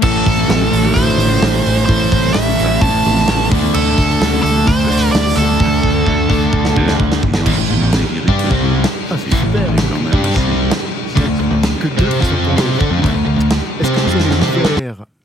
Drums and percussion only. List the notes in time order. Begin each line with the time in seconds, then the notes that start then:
0.02 kick, crash
0.26 kick, open hi-hat
0.50 snare, open hi-hat
0.73 open hi-hat
0.96 kick, open hi-hat
1.20 open hi-hat
1.42 snare, open hi-hat
1.66 open hi-hat
1.89 kick, open hi-hat
2.12 kick, open hi-hat
2.34 snare, open hi-hat
2.59 snare, open hi-hat
2.81 kick, open hi-hat
3.04 open hi-hat
3.28 snare, open hi-hat
3.52 kick, open hi-hat
3.74 crash
3.98 kick, open hi-hat
4.22 snare, open hi-hat
4.46 open hi-hat
4.67 kick, open hi-hat
4.92 open hi-hat
5.15 snare, open hi-hat
5.38 open hi-hat
5.60 kick
5.83 kick
6.07 kick
6.30 kick
6.53 kick
6.65 snare
6.76 kick
6.88 snare
7.00 kick
7.12 snare
7.23 kick
7.34 snare
7.46 kick, crash
7.93 snare, crash
8.28 kick
8.39 crash
8.51 kick
8.84 snare, crash
9.31 kick, crash
9.78 snare, crash
10.13 kick
10.24 crash
10.36 kick
10.71 snare, crash
11.17 kick, crash
11.63 snare, crash
11.99 kick
12.11 crash
12.22 kick
12.58 snare, crash
12.81 kick
13.04 kick, crash
13.51 snare, crash
13.97 snare
14.20 snare
14.31 snare
14.42 snare
14.65 snare